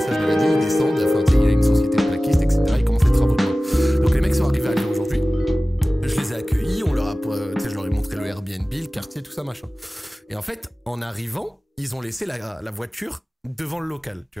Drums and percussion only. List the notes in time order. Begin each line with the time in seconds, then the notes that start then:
1.28 kick, closed hi-hat
1.65 shaker
1.98 snare, clap, closed hi-hat
2.33 kick, shaker
2.68 snare, closed hi-hat
3.02 kick, shaker
3.39 snare, clap, closed hi-hat
3.75 shaker
4.07 kick, closed hi-hat
4.44 shaker
4.66 snare
4.77 snare, clap, closed hi-hat
5.13 shaker
5.47 closed hi-hat
5.81 kick, shaker
6.18 snare, clap, closed hi-hat
6.52 kick, shaker
6.86 kick, closed hi-hat
7.56 snare, clap, closed hi-hat
7.92 kick
8.26 snare, closed hi-hat
8.60 kick
8.97 snare, clap, closed hi-hat
9.65 kick, closed hi-hat
10.37 closed hi-hat
10.71 kick
11.05 closed hi-hat
11.39 kick
11.78 closed hi-hat
12.10 kick